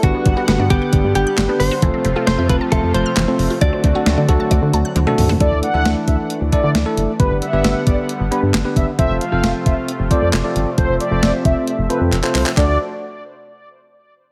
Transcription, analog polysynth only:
5.40 D5
5.63 F#5
6.08 E5
6.52 D5
7.19 B4
7.42 E5
7.87 D5
8.31 B4
8.76 E5
8.99 E5
9.21 F5
9.66 E5
10.11 D5
10.78 C5
11.00 D5
11.45 E5
11.90 B4
12.35 C5
12.57 D5

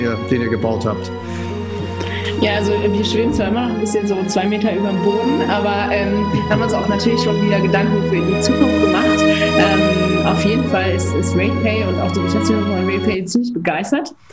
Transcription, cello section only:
Already playing: C#4
0.63 B3
1.24 A#3
3.56 G#3
4.70 A#3
5.82 B3
8.17 D#4
10.69 C#4

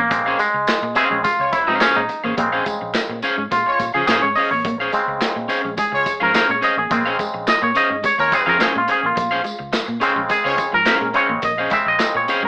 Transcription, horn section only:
1.40 G#3 C#4 F4 C#5
3.67 G#3 C#4 F4 C#5
5.94 G#3 C#4 F4 C#5
8.18 G#3 C#4 F4 C#5
10.46 G#3 C#4 F4 C#5

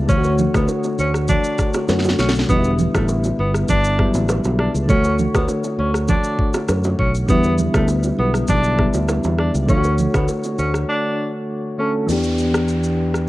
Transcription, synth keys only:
0.06 D3 A3 C#5
0.11 F4
0.18 F#4
1.88 D3 A3 C#4 F#4
2.46 D3 G3 B3
2.51 D#4
2.58 E4
3.98 D3 F#3 B3 E4
4.05 G3
4.86 D3 A3 C#5
4.91 F#4
7.26 D3 G3 B3
7.31 E4
8.78 D3 G3 B3 E4
9.66 D3 A3 C#5
9.71 F4
9.78 F#4
11.78 D3 A3 C#4 A4
12.07 E3 B3 D4
12.11 G4

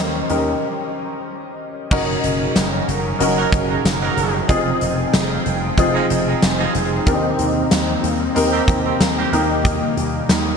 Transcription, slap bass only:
Already playing: D#2
0.30 D#2
1.91 F#1
2.24 F#1
2.56 F#1
2.88 F#1
3.20 F#1
3.52 F#1
3.85 F#1
4.17 F#1
4.49 F1
4.82 F1
5.14 F1
5.46 F1
5.78 F1
6.10 F1
6.42 F1
6.75 F1
7.07 D#2
7.39 D#2
7.71 D#2
8.03 D#2
8.36 D#2
8.68 D#2
9.00 D#2
9.32 D#2
9.97 D#2
10.29 D#2

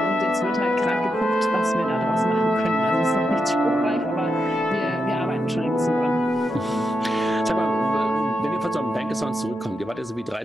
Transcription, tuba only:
1.84 C3
2.19 B2
2.55 A2
2.92 E3
3.28 D3
3.65 B2
4.03 E3
4.81 C3
5.64 E3
6.07 B2
6.50 A2

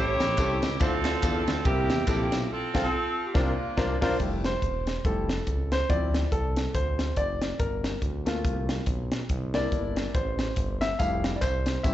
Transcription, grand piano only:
Already playing: A2 C#4 E4 G4 A4
0.37 C#4 E4 G4 A4
0.80 D3 D4 E4 F4 C5
1.05 D4 E4 F4 C5
1.23 D4 E4 F4 A4
1.65 C3 C4 E4 G4 A#4
2.07 C4 E4 G4 A4
2.74 C4 F4 A4
3.34 C3 D4 F4 A#4 C5
3.77 D4 F4 A#4 C5
4.01 D4 F4 A#4 C5
4.20 G3 A3 E4
4.45 C5
5.05 G3 A3 E4 A4
5.72 C5
5.89 F3 C4 E4 D5
6.32 A4
6.75 C5
7.17 D5
7.59 A#4
8.26 A3 A#3 F4
9.54 A#3 D4 E4 D5
10.15 C5
10.81 E5
10.99 G3 A3 E4 F5
11.36 D5
11.41 C5
11.83 G3 C#4 E4 E5

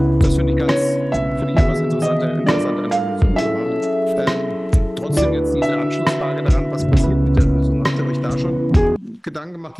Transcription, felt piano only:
0.68 C#5
1.12 E5
1.57 E5
2.02 D#5
2.46 D5
2.91 F5
3.36 E5
5.17 D5
5.62 E5
8.76 G#4

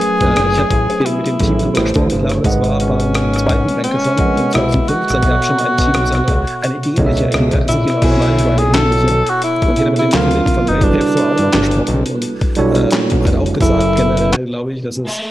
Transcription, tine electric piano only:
Already playing: F#3 A3 C#4 G#4 A#4 B4 E5
1.41 F#3 C#4 G#4 A4 E5
1.75 A3 E4 G4 B4 C5
2.44 G#3 G#4 A#4 D#5 F#5
2.52 B4
4.18 G#3 G#4 A#4 D#5 F#5
4.26 B4
5.24 B2 B3 A4 C#5 E5
6.97 B2 B3 A4 C#5 D#5
7.06 E5
8.02 B2 B3 E4 A4 C5 G#5
8.11 C#5
9.77 B2 B3 E4 G#4 A4 E5
10.12 D3 F#3 C4 F4 A#4
10.81 G3 D4 E4 F#4 A4 B4
12.57 G3 D4 E4 F#4 A4 C#5
13.61 F#3 C#4 E4 G#4 A4

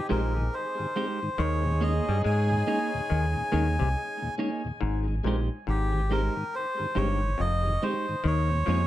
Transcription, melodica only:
0.11 A#4
0.54 C5
1.39 C#5
1.83 D#5
2.25 G#5
5.69 G4
6.12 A#4
6.55 C5
6.97 C#5
7.40 D#5
7.83 C5
8.27 C#5

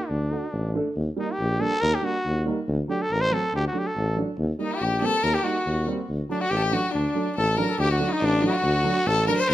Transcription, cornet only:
0.08 D4
1.19 D#4
1.32 G4
1.61 A4
1.81 A#4
1.95 G4
2.05 F#4
2.90 G4
3.02 A4
3.13 A#4
3.21 C5
3.33 A4
3.56 G4
3.67 F#4
3.78 G4
3.87 A4
4.64 D#4
4.74 G4
5.06 A4
5.23 A#4
5.34 G4
5.44 F#4
6.31 D4
6.41 F#4
6.50 G4
6.74 F#4
6.93 D4
7.38 A4
7.58 A#4
7.70 A4
7.80 G4
7.91 F#4
8.13 D#4
8.25 D4
8.47 F#4
9.07 A4
9.28 A#4
9.40 C5
9.49 A#4

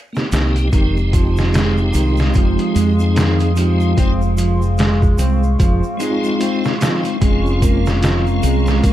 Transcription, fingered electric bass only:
0.32 C2
0.73 F1
1.95 C2
2.35 F1
2.76 F2
3.98 F1
5.19 C2
5.60 F1
7.22 F1
8.43 C2
8.84 F1

